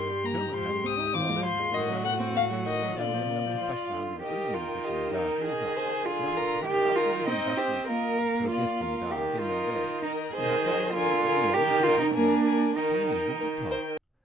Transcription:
Already playing: cello G2, viola D#3, violin G4 C6
0.09 viola G3
0.23 viola A#3, violin A#5
0.39 viola D#4
0.54 cello G#2, viola F3, violin C6
0.69 viola G#3
0.84 viola C4, violin D#6
0.99 viola D#4
1.14 viola C4, violin F4 D6
1.29 viola G#3
1.44 viola F3, violin C6
1.59 viola G#3
1.73 cello A2, viola D#3, violin F#4 D#5
1.89 viola F#3
2.04 viola A3, violin F#5
2.19 viola C4
2.35 viola A3, violin F5
2.50 viola F#3
2.67 viola D#3, violin D#5
2.82 viola F#3
2.98 cello A#2, viola D3, violin F4 D5
3.14 viola F3
3.29 viola A#3
3.45 viola F3
3.61 viola F3, cello F4
3.93 viola D3
4.24 viola D#3, violin G4 D#5, cello G4
4.53 cello F4, violin A#4 G5
4.84 violin G4 D#5
5.15 cello D#4, violin A#4 G5
5.45 cello G#4, violin G#4 D#5
5.77 violin C5 G#5
6.06 viola D3, cello F4, violin G#4 G#5
6.36 violin A#4 A#5
6.66 viola D#3, cello G4, violin G4 G5
6.96 cello F4, violin A#4 A#5
7.26 viola C4, cello D#4, violin D#5 G5
7.57 cello G4, violin C5 D#5
7.88 viola A#3, violin F4 D#5, cello A#4
8.18 violin A#4 F5
8.50 violin F4 D5, cello F4
8.81 violin A#4 F5
9.12 viola D#3, cello G4
9.42 cello F4, violin A#4 D#5
9.73 viola D#3
10.03 cello D#4, violin A#4 D#5
10.34 viola D#3, cello G#4, violin C5 D#5
10.65 violin C5 D#5
10.94 viola D3, cello F4, violin A#4 G#5
11.25 violin A#4 G#5
11.54 viola D#3, cello G4, violin A#4 G5
11.84 cello F4, violin A#4 G5
12.00 cello D#4
12.14 viola A#3, cello D4, violin A#4 G#5
12.45 violin A#4 G#5
12.76 viola D#3, cello D#4, violin A#4 G5
13.08 violin A#4 G5
13.39 viola D#3, violin A#4
13.71 violin C5 G5

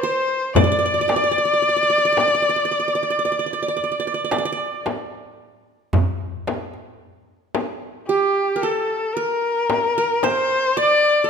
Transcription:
0.00 kamancheh C5, qanun C5
0.54 kamancheh D5, qanun D5, darbuka dum, frame drum
0.64 qanun D5
0.72 qanun D5
0.79 qanun D5
0.86 qanun D5
0.94 qanun D5
1.01 qanun D5
1.08 qanun D5, darbuka tek, frame drum
1.16 qanun D5
1.24 qanun D5
1.31 qanun D5
1.37 qanun D5, darbuka ka
1.45 qanun D5
1.54 qanun D5
1.62 qanun D5
1.69 qanun D5
1.76 qanun D5
1.83 qanun D5
1.90 qanun D5
1.98 qanun D5
2.05 qanun D5
2.12 qanun D5
2.17 qanun D5, darbuka tek, frame drum
2.28 qanun D5
2.35 qanun D5
2.42 qanun D5
2.49 qanun D5
2.56 qanun D5
2.65 qanun D5
2.71 qanun D5
2.80 qanun D5
2.88 qanun D5
2.95 qanun D5
3.03 qanun D5
3.10 qanun D5
3.19 qanun D5
3.25 qanun D5, darbuka ka
3.32 qanun D5
3.39 qanun D5
3.46 qanun D5
3.53 qanun D5
3.63 qanun D5
3.68 qanun D5
3.77 qanun D5, darbuka ka
3.84 qanun D5
3.92 qanun D5
4.00 qanun D5
4.07 qanun D5
4.14 qanun D5
4.24 qanun D5
4.31 qanun D5, darbuka tek, frame drum
4.38 qanun D5
4.45 qanun D5
4.52 qanun D5
4.86 darbuka tek, frame drum
5.93 darbuka dum, frame drum
6.47 darbuka tek, frame drum
6.74 darbuka ka
7.55 darbuka tek, frame drum
8.07 kamancheh G4, qanun G4
8.56 qanun A#4
8.62 kamancheh A4, qanun A4
9.14 kamancheh A#4, qanun A#4
9.70 darbuka tek, frame drum
9.98 qanun A#4
10.23 qanun C5, kamancheh C5, darbuka tek, frame drum
10.77 qanun D5, kamancheh D5, darbuka ka
11.24 qanun A4

